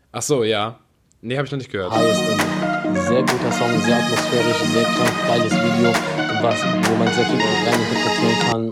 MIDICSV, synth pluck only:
0, 0, Header, 1, 2, 480
1, 0, Start_track
1, 0, Key_signature, -6, "minor"
1, 0, Tempo, 444444
1, 2110, Time_signature, 4, 2, 24, 8
1, 9204, End_track
2, 0, Start_track
2, 0, Title_t, "Synth pluck"
2, 0, Program_c, 0, 84
2, 2111, Note_on_c, 0, 63, 79
2, 2186, Note_off_c, 0, 63, 0
2, 2350, Note_on_c, 0, 66, 72
2, 2380, Note_off_c, 0, 66, 0
2, 2590, Note_on_c, 0, 63, 97
2, 2620, Note_off_c, 0, 63, 0
2, 2710, Note_on_c, 0, 70, 80
2, 2760, Note_off_c, 0, 70, 0
2, 2830, Note_on_c, 0, 63, 95
2, 2906, Note_off_c, 0, 63, 0
2, 2950, Note_on_c, 0, 75, 100
2, 3000, Note_off_c, 0, 75, 0
2, 3070, Note_on_c, 0, 63, 86
2, 3146, Note_off_c, 0, 63, 0
2, 3310, Note_on_c, 0, 77, 76
2, 3340, Note_off_c, 0, 77, 0
2, 3431, Note_on_c, 0, 63, 71
2, 3506, Note_off_c, 0, 63, 0
2, 3550, Note_on_c, 0, 66, 98
2, 3580, Note_off_c, 0, 66, 0
2, 3670, Note_on_c, 0, 63, 76
2, 3720, Note_off_c, 0, 63, 0
2, 3790, Note_on_c, 0, 70, 78
2, 3820, Note_off_c, 0, 70, 0
2, 4030, Note_on_c, 0, 63, 78
2, 4106, Note_off_c, 0, 63, 0
2, 4270, Note_on_c, 0, 66, 71
2, 4300, Note_off_c, 0, 66, 0
2, 4511, Note_on_c, 0, 63, 100
2, 4541, Note_off_c, 0, 63, 0
2, 4631, Note_on_c, 0, 70, 77
2, 4681, Note_off_c, 0, 70, 0
2, 4751, Note_on_c, 0, 63, 98
2, 4826, Note_off_c, 0, 63, 0
2, 4871, Note_on_c, 0, 75, 106
2, 4921, Note_off_c, 0, 75, 0
2, 4991, Note_on_c, 0, 63, 85
2, 5066, Note_off_c, 0, 63, 0
2, 5230, Note_on_c, 0, 77, 77
2, 5260, Note_off_c, 0, 77, 0
2, 5351, Note_on_c, 0, 63, 73
2, 5426, Note_off_c, 0, 63, 0
2, 5471, Note_on_c, 0, 66, 96
2, 5501, Note_off_c, 0, 66, 0
2, 5590, Note_on_c, 0, 63, 78
2, 5641, Note_off_c, 0, 63, 0
2, 5711, Note_on_c, 0, 70, 78
2, 5741, Note_off_c, 0, 70, 0
2, 5950, Note_on_c, 0, 63, 81
2, 6026, Note_off_c, 0, 63, 0
2, 6191, Note_on_c, 0, 66, 75
2, 6221, Note_off_c, 0, 66, 0
2, 6430, Note_on_c, 0, 63, 99
2, 6460, Note_off_c, 0, 63, 0
2, 6550, Note_on_c, 0, 70, 73
2, 6600, Note_off_c, 0, 70, 0
2, 6670, Note_on_c, 0, 63, 95
2, 6745, Note_off_c, 0, 63, 0
2, 6790, Note_on_c, 0, 75, 100
2, 6840, Note_off_c, 0, 75, 0
2, 6910, Note_on_c, 0, 63, 85
2, 6985, Note_off_c, 0, 63, 0
2, 7150, Note_on_c, 0, 77, 76
2, 7180, Note_off_c, 0, 77, 0
2, 7270, Note_on_c, 0, 63, 77
2, 7345, Note_off_c, 0, 63, 0
2, 7390, Note_on_c, 0, 66, 98
2, 7420, Note_off_c, 0, 66, 0
2, 7510, Note_on_c, 0, 63, 73
2, 7560, Note_off_c, 0, 63, 0
2, 7630, Note_on_c, 0, 70, 76
2, 7660, Note_off_c, 0, 70, 0
2, 7870, Note_on_c, 0, 63, 79
2, 7945, Note_off_c, 0, 63, 0
2, 8111, Note_on_c, 0, 66, 73
2, 8141, Note_off_c, 0, 66, 0
2, 8351, Note_on_c, 0, 63, 97
2, 8381, Note_off_c, 0, 63, 0
2, 8472, Note_on_c, 0, 70, 78
2, 8521, Note_off_c, 0, 70, 0
2, 8592, Note_on_c, 0, 63, 95
2, 8666, Note_off_c, 0, 63, 0
2, 8711, Note_on_c, 0, 75, 103
2, 8761, Note_off_c, 0, 75, 0
2, 8831, Note_on_c, 0, 63, 82
2, 8906, Note_off_c, 0, 63, 0
2, 9071, Note_on_c, 0, 77, 78
2, 9101, Note_off_c, 0, 77, 0
2, 9204, End_track
0, 0, End_of_file